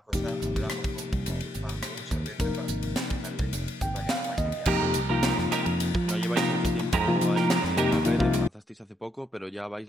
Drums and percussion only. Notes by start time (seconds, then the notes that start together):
0.13 kick, hi-hat pedal, ride
0.28 ride
0.42 hi-hat pedal
0.56 kick, ride
0.70 cross-stick, hi-hat pedal, ride
0.84 kick, ride
0.98 hi-hat pedal
1.13 kick, ride
1.26 hi-hat pedal, ride
1.41 ride
1.54 hi-hat pedal
1.69 ride
1.83 cross-stick, hi-hat pedal, ride
1.97 ride
2.11 kick, hi-hat pedal
2.26 ride
2.40 kick, hi-hat pedal, ride
2.55 ride
2.68 hi-hat pedal
2.83 ride
2.96 snare, hi-hat pedal, ride
3.10 kick, ride
3.24 hi-hat pedal
3.39 kick, ride
3.53 hi-hat pedal, ride
3.68 ride
3.81 kick, hi-hat pedal
3.96 ride
4.09 snare, hi-hat pedal, ride
4.24 ride
4.38 kick, hi-hat pedal
4.52 ride
4.66 kick, crash
4.94 hi-hat pedal, ride
5.23 snare, hi-hat pedal, ride
5.38 snare
5.52 snare, hi-hat pedal, ride
5.66 ride
5.80 hi-hat pedal, ride
5.95 kick
6.09 hi-hat pedal, ride
6.23 ride
6.37 snare, hi-hat pedal, ride
6.65 kick, hi-hat pedal, ride
6.79 ride
6.93 kick, hi-hat pedal, ride
7.21 hi-hat pedal, ride
7.36 snare
7.50 snare, hi-hat pedal, ride
7.65 snare
7.77 hi-hat pedal, ride
7.92 snare, ride
8.05 hi-hat pedal, ride
8.20 kick
8.33 hi-hat pedal, ride